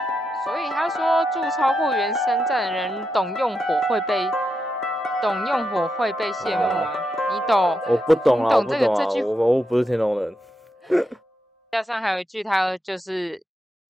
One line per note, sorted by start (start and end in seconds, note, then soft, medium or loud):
0.00 0.70 E5 medium
0.00 1.42 A5 loud
0.00 1.65 B5 medium
0.09 0.88 G5 medium
0.46 2.92 D5 medium
0.71 2.39 E5 medium
0.88 1.01 G5 medium
0.95 1.74 F#5 loud
1.43 1.60 A5 loud
1.61 3.55 A5 medium
1.68 1.91 G5 medium
1.92 2.21 G5 loud
2.15 3.60 F#5 loud
2.40 2.46 E5 medium
2.46 2.52 E5 medium
2.52 2.58 E5 medium
2.58 2.64 E5 soft
2.65 2.72 E5 medium
2.72 2.77 E5 medium
2.78 2.84 E5 medium
2.84 2.89 E5 medium
2.89 2.96 E5 medium
2.96 3.02 E5 medium
3.02 3.35 E5 medium
3.35 3.82 E5 loud
3.55 3.66 G5 medium
3.60 5.04 F#5 loud
3.82 4.82 E5 loud
4.09 5.53 D5 loud
4.33 5.75 C5 medium
4.82 5.29 E5 loud
5.05 6.45 F#5 loud
5.30 6.22 E5 loud
5.53 6.94 D5 medium
5.76 7.17 C5 medium
6.22 6.70 E5 loud
6.46 8.61 F#5 loud
6.70 9.01 E5 loud
6.94 7.13 D5 medium
7.14 9.59 D5 medium
7.18 11.03 C5 medium